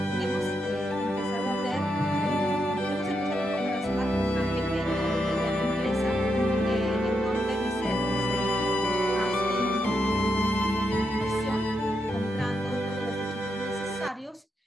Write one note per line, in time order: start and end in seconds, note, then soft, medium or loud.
0.00 1.67 G2 soft
0.00 0.27 D3 soft
0.00 0.67 B4 medium
0.00 1.72 B4 soft
0.00 0.92 G5 medium
0.11 0.64 F#3 soft
0.11 0.54 B3 soft
0.38 0.80 D4 soft
0.65 1.73 G3 soft
0.65 3.85 D4 medium
0.65 1.07 B4 soft
0.91 1.34 D4 soft
0.91 1.19 A5 medium
1.17 1.61 B4 soft
1.17 1.73 B5 medium
1.45 1.88 B3 soft
1.71 3.80 G2 soft
1.71 2.27 E3 soft
1.71 2.77 D5 soft
1.71 2.79 A5 medium
1.99 2.41 D3 soft
2.25 2.79 F#3 soft
2.25 2.68 B3 soft
2.52 2.94 D4 soft
2.77 3.84 G3 soft
2.77 3.21 B4 soft
2.77 3.85 D5 medium
2.77 3.03 G5 medium
3.04 3.48 D4 soft
3.04 3.33 F#5 medium
3.31 3.74 B4 soft
3.31 3.59 E5 medium
3.57 3.85 B3 soft
3.57 3.85 F#5 medium
3.83 5.82 C2 medium
3.83 4.35 G3 soft
3.83 5.86 E4 medium
3.83 4.88 B4 medium
3.83 4.86 E5 medium
4.12 4.52 G2 soft
4.36 5.87 E3 medium
4.36 4.77 B3 soft
4.63 5.02 E4 soft
4.86 5.27 G4 soft
4.86 5.38 C5 medium
4.86 5.86 D5 medium
5.12 5.51 B4 soft
5.37 6.85 G4 medium
5.37 5.76 G4 medium
5.61 6.01 B3 soft
5.84 7.81 C2 soft
5.84 7.86 A3 medium
5.84 6.35 A4 medium
5.84 7.36 C5 medium
6.10 6.51 G2 soft
6.34 6.76 B3 soft
6.34 6.85 G4 medium
6.61 7.01 E4 soft
6.86 7.37 F#4 medium
6.86 7.26 G4 soft
6.86 7.87 A4 medium
7.11 7.50 B4 soft
7.35 7.87 E4 medium
7.35 7.75 G4 soft
7.35 7.83 G5 medium
7.60 7.85 B3 soft
7.84 9.81 B1 medium
7.84 8.83 G3 medium
7.84 8.34 D4 medium
7.84 8.86 B4 medium
7.84 9.35 B5 medium
8.09 8.48 B2 soft
8.33 8.73 B3 soft
8.33 8.85 G4 medium
8.58 8.98 D4 soft
8.83 9.35 F#3 medium
8.83 9.86 F#4 medium
8.83 9.24 G4 soft
8.83 9.86 D5 medium
9.08 9.49 B4 soft
9.33 9.84 G3 medium
9.33 9.74 G4 soft
9.33 9.86 D6 medium
9.59 9.85 B3 soft
9.84 10.88 C2 medium
9.84 12.10 A3 medium
9.84 10.37 E4 medium
9.84 10.92 A4 soft
9.84 10.93 C6 medium
10.10 10.53 G2 soft
10.37 10.81 A3 soft
10.37 12.10 A4 medium
10.64 10.92 E4 soft
10.92 12.05 D2 soft
10.92 12.10 A4 soft
10.92 11.23 B5 medium
11.21 11.67 A2 soft
11.21 11.50 C6 medium
11.48 11.96 A3 soft
11.48 11.78 B5 medium
11.78 12.08 D4 soft
11.78 12.10 A5 soft
12.08 14.08 G2 soft
12.08 14.08 G3 soft
12.08 14.08 B4 soft
12.08 13.19 B4 soft
12.08 14.08 G5 medium
12.39 12.88 D3 soft
12.70 13.18 B3 soft
13.00 13.48 D4 soft
13.30 13.78 G4 soft
13.30 14.08 B4 soft
13.60 14.07 B4 soft
13.90 14.08 G4 soft